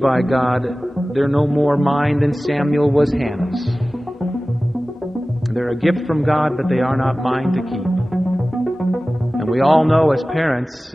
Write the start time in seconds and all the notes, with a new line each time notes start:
0.01 F#4
0.15 F#3
0.28 B3
0.42 B2
0.55 B2
0.69 B3
0.82 F#4
0.96 F#3
1.10 B3
1.23 B2
1.37 B2
1.50 B3
1.63 F#4
1.77 F#3
1.91 B3
2.04 B2
2.18 B2
2.31 B3
2.45 F#4
2.58 F#3
2.72 B3
2.85 B2
2.99 B2
3.12 B3
3.26 F#4
3.39 F#3
3.53 B3
3.66 B2
3.80 B2
3.93 B3
4.07 F#4
4.20 F#3
4.34 B3
4.48 B2
4.61 B2
4.74 B3
4.88 F#4
5.01 F#3
5.15 B3
5.28 B2
5.42 B2
5.55 B3
5.69 F#4
5.82 F#3
5.96 B3
6.09 B2
6.23 B2
6.36 B3
6.50 F#4
6.63 F#3
6.77 B3
6.91 B2
7.04 B2
7.18 B3
7.31 F#4
7.45 F#3
7.58 A#3
7.71 B3
7.85 F#3
7.98 B2
8.12 F#3
8.26 F#3
8.39 B2
8.53 B3
8.66 F#4
8.80 F#3
8.93 B3
9.07 B2
9.20 B2
9.34 B3
9.47 F#4
9.61 F#3
9.74 B3
9.88 B2
10.01 B2
10.15 B3
10.28 F#4